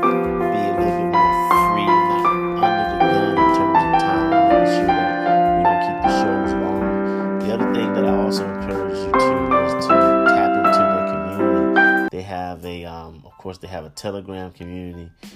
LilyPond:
<<
  \new Staff \with { instrumentName = "Grand piano" } { \time 4/4 \key c \major \tempo 4 = 79 << { d'''4. b''8 c'''8 b''8 d'''8 g''8 | g''8 b''8 a''16 g''8 f''16 d''8 g''8 f''8 a''8 | g''2.~ g''8 r8 | <c'' c'''>8 <d'' d'''>8 <e'' e'''>8 <f'' f'''>8 <e'' e'''>4. <g'' g'''>8 | } \\ { <b g'>1 | <c' g'>2 <d' f'>2 | <c' e'>2 <b d'>2 | r1 | } >> }
  \new Staff \with { instrumentName = "Grand piano" } { \clef bass \time 4/4 \key c \major f8 f'8 f8 f'8 f8 f'8 f8 f'8 | e8 e'8 e8 e'8 f8 f'8 f8 f'8 | g,8 g8 g,8 g8 g,8 g8 g,8 g8 | c4 <g c' e'>4 g,4 <g c' e'>4 | }
>>